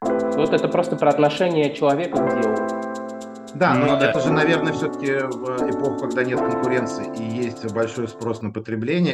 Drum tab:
SH |xxxxxxxxxxxxxxxx|xxxxxxxxxxxxxxxx|xxxxxxxxxxxxxxxx|xxxxxxxxxxxxxxxx|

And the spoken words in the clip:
Вот это просто про отношение человека к делу. Да, но ну, да. это же, наверное, все-таки в эпоху, когда нет конкуренции и есть большой спрос на потребление,